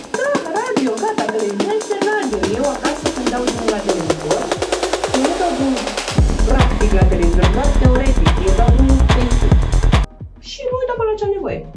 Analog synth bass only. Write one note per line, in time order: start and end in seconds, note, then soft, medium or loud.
0.04 0.11 E1 medium
0.14 0.21 E1 loud
0.24 0.31 E1 medium
0.45 0.52 E1 medium
0.56 0.63 E1 loud
0.66 0.73 E1 medium
0.87 0.94 E1 medium
0.97 1.04 E1 loud
1.08 1.15 E1 loud
1.29 1.36 E1 medium
1.39 1.46 E1 loud
1.49 1.56 D1 medium
1.70 1.77 E1 medium
1.81 1.88 E1 loud
1.91 1.98 E1 medium
2.12 2.19 B1 medium
2.22 2.29 B1 loud
2.33 2.40 B1 medium
2.54 2.61 G1 medium
2.64 2.71 G1 loud
2.74 2.81 G1 loud
2.95 3.02 E1 medium
3.06 3.13 F1 loud
3.16 3.23 E1 medium
3.37 3.44 E1 medium
3.47 3.54 E1 loud
3.58 3.65 E1 loud
3.79 3.86 E1 medium
3.89 3.96 E1 loud
3.99 4.06 E1 medium
4.20 4.27 E1 medium
4.31 4.38 E1 loud
4.41 4.48 E1 loud
4.62 4.69 E1 medium
4.72 4.79 E1 loud
4.83 4.90 D1 medium
5.04 5.11 E1 medium
5.14 5.21 E1 loud
5.24 5.31 E1 medium
6.29 6.36 E1 medium
6.39 6.46 F1 loud
6.49 6.56 E1 medium
6.70 6.77 E1 medium
6.81 6.88 E1 loud
6.91 6.98 E1 loud
7.12 7.19 E1 medium
7.22 7.29 E1 loud
7.33 7.40 E1 medium
7.54 7.61 E1 medium
7.64 7.71 E1 loud
7.75 7.81 E1 medium
7.95 8.02 E1 medium
8.06 8.13 E1 loud
8.16 8.23 D1 medium
8.37 8.44 E1 medium
8.47 8.54 E1 loud
8.58 8.65 E1 loud
8.79 8.86 B1 medium
8.89 8.96 B1 loud
8.99 9.06 B1 medium
9.20 9.27 E1 medium
9.31 9.38 E1 loud
9.41 9.48 E1 medium
9.62 9.69 E1 medium
9.72 9.79 F1 loud
9.83 9.90 E1 medium